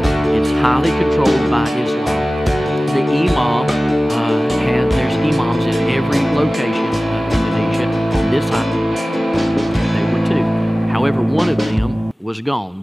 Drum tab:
RD |------------|------------|------------|------------|
HH |x-x-x-x-x-x-|x-x-x-x-x-x-|x-x-x-x-x-x-|x-x-x-x-x---|
SD |------o-----|------r-----|------------|----------oo|
BD |o-----------|o---o-------|o-----------|o---o-------|

RD |x-----------|
HH |------------|
SD |--------oo--|
BD |o---------o-|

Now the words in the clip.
It's highly controlled by Islam. The imam uh, has, there's imams in every location of Indonesia. On this island, there were two. However, one of them was gone.